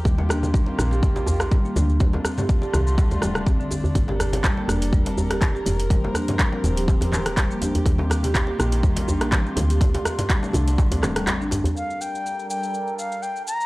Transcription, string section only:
0.00 1.96 G4 medium
0.05 1.99 D#3 medium
0.05 1.98 A#3 medium
0.05 1.99 F4 medium
2.00 3.94 D3 medium
2.00 3.94 A3 medium
2.00 5.87 D4 medium
2.00 3.94 F4 medium
3.95 5.88 G3 medium
3.95 5.88 A4 medium
3.95 7.82 A#4 medium
5.91 7.84 F3 medium
5.91 7.84 C4 medium
5.91 9.77 G4 medium
7.86 9.79 D#3 medium
7.86 9.79 A#3 medium
7.86 11.72 F4 medium
9.81 11.74 D3 medium
9.81 11.74 A3 medium
9.81 11.74 D4 medium
11.76 13.66 G3 medium
11.76 13.66 D4 medium
11.76 13.66 A4 medium
11.76 13.66 A#4 medium

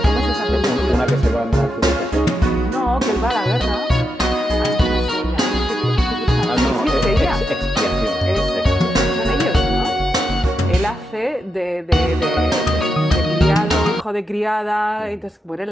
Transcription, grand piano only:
0.04 0.25 G#3 medium
0.04 0.25 C#4 medium
0.04 0.25 D#4 loud
0.34 0.55 G#3 medium
0.34 0.55 C#4 medium
0.34 0.55 F4 medium
0.64 0.84 G#3 medium
0.64 0.84 C#4 medium
0.64 0.84 D#4 medium
0.93 1.14 G#3 medium
0.93 1.14 C#4 medium
0.93 1.14 F4 medium
1.23 1.44 G#3 medium
1.23 1.44 C#4 medium
1.23 1.44 F4 medium
1.53 1.73 G#3 medium
1.53 1.73 C#4 medium
1.53 1.73 F4 medium
1.83 2.03 G#3 loud
1.83 2.03 C#4 loud
1.83 2.03 F4 loud
2.12 2.33 G#3 loud
2.12 2.33 C#4 loud
2.12 2.33 D#4 loud
2.42 2.62 B3 loud
2.42 2.62 D#4 loud
2.42 2.62 F#4 loud
2.72 2.92 B3 medium
2.72 2.92 D#4 medium
2.72 2.92 F#4 medium
3.01 3.22 B3 medium
3.01 3.22 D#4 medium
3.01 3.22 F#4 medium
3.31 3.52 B3 medium
3.31 3.52 D#4 medium
3.31 3.52 F#4 medium
3.61 3.81 B3 medium
3.61 3.81 D#4 medium
3.61 3.81 F#4 medium
3.90 4.11 B3 medium
3.90 4.11 D#4 medium
3.90 4.11 F4 medium
4.20 4.41 B3 medium
4.20 4.41 D#4 medium
4.20 4.41 F#4 loud
4.50 4.70 B3 medium
4.50 4.70 D#4 medium
4.50 4.70 G#4 loud
4.80 5.00 B3 medium
4.80 5.00 D#4 medium
4.80 5.00 F#4 loud
5.09 5.30 B3 medium
5.09 5.30 D#4 medium
5.09 5.30 F#4 medium
5.39 5.59 B3 medium
5.39 5.59 D#4 medium
5.39 5.59 F#4 medium
5.69 5.89 B3 medium
5.69 5.89 D#4 medium
5.69 5.89 F#4 medium
5.98 6.19 B3 medium
5.98 6.19 D#4 medium
5.98 6.19 F#4 medium
6.28 6.49 B3 medium
6.28 6.49 D#4 medium
6.28 6.49 F#4 medium
6.58 6.78 B3 medium
6.58 6.78 D#4 medium
6.58 6.78 F#4 loud
6.87 7.35 A#3 medium
6.87 7.35 C#4 medium
6.87 7.35 F#4 medium
7.47 7.67 A#3 medium
7.47 7.67 C#4 medium
7.47 7.67 F#4 medium
7.76 7.97 A#3 medium
7.76 7.97 C#4 medium
7.76 7.97 F#4 medium
8.06 8.27 A#3 medium
8.06 8.27 C#4 medium
8.06 8.27 F#4 medium
8.36 8.56 A#3 medium
8.36 8.56 C#4 medium
8.36 8.56 F#4 medium
8.66 8.86 A#3 medium
8.66 8.86 C#4 medium
8.66 8.86 F#4 medium
8.95 9.16 A#3 loud
8.95 9.16 C#4 medium
8.95 9.16 F#4 loud
9.25 9.46 A#3 medium
9.25 9.46 C#4 medium
9.25 9.46 F#4 loud
9.55 9.75 A#3 medium
9.55 9.75 C#4 medium
9.55 9.75 F#4 loud
9.84 10.05 A#3 medium
9.84 10.05 C#4 medium
9.84 10.05 F#4 medium
10.14 10.35 A#3 medium
10.14 10.35 C#4 medium
10.14 10.35 D#4 medium
10.44 10.64 A#3 medium
10.44 10.64 C#4 medium
10.44 10.64 F#4 medium
11.92 12.13 A#3 medium
11.92 12.13 D#4 medium
11.92 12.13 F#4 loud
12.22 12.43 A#3 medium
12.22 12.43 D#4 medium
12.22 12.43 F#4 loud
12.52 12.72 A#3 medium
12.52 12.72 D#4 medium
12.52 12.72 F#4 medium
12.81 13.02 A#3 medium
12.81 13.02 D#4 medium
12.81 13.02 F#4 medium
13.11 13.32 A#3 medium
13.11 13.32 D#4 medium
13.11 13.32 F#4 medium
13.41 13.61 A#3 medium
13.41 13.61 D#4 medium
13.41 13.61 G#4 medium
13.71 13.91 A#3 medium
13.71 13.91 D#4 medium
13.71 13.91 F#4 loud

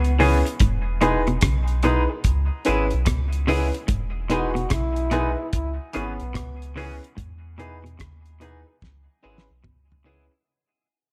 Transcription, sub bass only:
0.00 0.43 C#2 loud
0.61 1.39 E1 loud
1.43 2.07 B1 medium
2.25 2.50 C#2 loud
2.68 2.92 G#1 medium
2.94 3.07 B1 loud
3.08 3.71 C#2 medium
3.90 4.68 E1 medium
4.72 5.36 B1 medium
5.54 5.79 C#2 medium
5.96 6.20 G#1 medium
6.22 6.35 B1 loud
6.36 7.00 C#2 loud
7.19 7.97 E2 loud
8.01 8.65 D#2 medium
8.83 9.08 C#2 medium
9.25 9.49 G#1 medium
9.50 9.64 B1 medium
9.65 10.29 C#2 medium

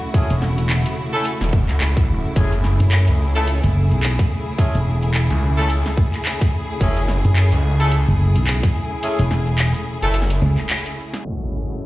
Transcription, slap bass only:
0.30 0.83 E1 medium
2.80 3.05 F#2 medium
3.64 3.89 F#1 medium
3.92 4.17 B1 loud
4.75 5.28 E1 medium
7.25 7.50 F#2 medium
8.08 8.33 F#1 loud
8.36 8.61 B1 loud
9.19 9.72 E1 medium
10.42 10.55 C#2 medium

